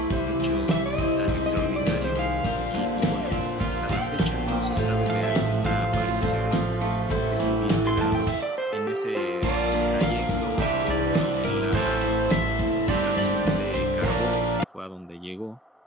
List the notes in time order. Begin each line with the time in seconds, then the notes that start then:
Already playing: E3 A3 C4 E4 A4
0.10 C2 C3 E3 G3 C4 E4 G4 C5, kick, ride, shaker
0.39 C2 E3 C5, ride, shaker
0.43 G3 C4 E4
0.68 C2 E3 G3 C4 E4 E5, snare, ride, shaker
0.72 C5
0.86 D#5
0.98 C2 C4 E4 C5, kick, ride, shaker
1.03 G3
1.25 C2 D#4 G#4 C5, kick, ride
1.29 C3 G#3 C4 D#4 G#4 C5, shaker
1.46 D#5
1.56 C2 C4 G#4 C5, kick, ride, shaker
1.61 D#4
1.76 D5
1.85 C2 D#3 C4 D#4 G#4 C5, snare, ride, shaker
2.04 C5
2.15 G#3 D#4 G#4 C5 F5, ride, shaker
2.43 A#1 A#2 D3 A#3 C4 D4 A#4 C5, kick, ride, shaker
2.47 F4
2.73 A#1 D3 C4 F4 C5, ride, shaker
2.77 A#3
3.00 A#1 D3 A#3 C4 F4 C5, snare, ride
3.04 shaker
3.30 A#1 A#3 C4 F4 C5, kick, ride, shaker
3.58 A#1 A#2 D3 A#3 C4 F4 C5, kick, ride, shaker
3.88 A#1 A#3 C4 F4 C5, kick, ride, shaker
3.93 G5
4.18 A#1 D3 A#3 C4 F4 C5, snare, ride, shaker
4.46 A#3 C4 F4 C5, ride, shaker
4.72 A2 F5
4.76 A1 F3 A3 C4 F4 A4 C5, kick, ride, shaker
5.06 A1 F3 A3 C4 F4 A4, ride, shaker
5.10 F5
5.23 E5
5.34 A1 F3 A3 C4 F4 A4, snare, ride, shaker
5.64 A1 A3 C4 F4 A4 F5, kick, ride, shaker
5.92 A1 A2 F3 A3 C4 F4 A4, kick, ride, shaker
6.21 A1 A3 C4 F4 A4 D5, kick, ride, shaker
6.51 A1 F3 A3 C4 F4 A4, snare, ride, shaker
6.80 A3 C4 F4 A4, ride, shaker
7.08 A1 A2 E3 A3 C4 E4 A4 C5, kick, ride, shaker
7.36 A1 E3 A3 C4 E4 A4, ride, shaker
7.67 A1 E3 A3 C4 E4 A4, snare, ride, shaker
7.87 C6
7.97 A1 A3 C4 E4 A4 A5, kick, ride, shaker
8.12 G5, kick
8.27 E5, kick, crash
8.42 D5
8.58 C5
8.73 A4
8.87 G4
9.15 F4 C5
9.42 A#1 A#2 D3 F3 A#3 D4 F4 A#4 D5 F5 D6, kick, crash, shaker
9.70 A#3 D4 F4 A#4, ride, shaker
9.99 A#1 A#3 D4 F4 A#4 F5, snare, ride, shaker
10.28 B1 A#3 D4 F4 A#4, kick, ride, shaker
10.57 C2 C3 E3 G3 D4 E4 G4 C5 D5, kick, ride, shaker
10.61 C5 E5
10.73 shaker
10.85 C2 G3 D4 E4 C5, ride, shaker
10.90 D5
11.02 shaker
11.14 C2 G3 D4 E4 C5, snare, ride, shaker
11.43 G#1 G3 D4 E4 A#4 C5, ride, shaker
11.60 shaker
11.71 A1 A2 E3 A3 C4 E4 A4 C5 E5, kick, ride, shaker
11.76 A4 A5 E6
12.01 C4 E4 C5, ride, shaker
12.06 A3
12.30 A1 A3 C4 E4 E5, snare, ride, shaker
12.34 C5
12.59 F#1 A3 C4 E4 C5, kick, ride, shaker
12.87 G1 G2 D3 G3 C4 D4 G4 C5 D5 G5, kick, ride, shaker
12.92 D6
13.04 shaker
13.17 G1 D4 G4 C5 D5, ride, shaker
13.33 shaker
13.44 G1 G3 D4 G4 C5, snare, ride, shaker
13.73 C2 D4 G4 C5, ride, shaker
13.90 shaker
14.00 A#1 A#2 D3 F3 A#3 D4 F4 A#4 D5, kick, ride
14.04 A#4 D5 F5, shaker
14.31 A#3 D4 F4 A#4, ride, shaker
14.60 A#3 F5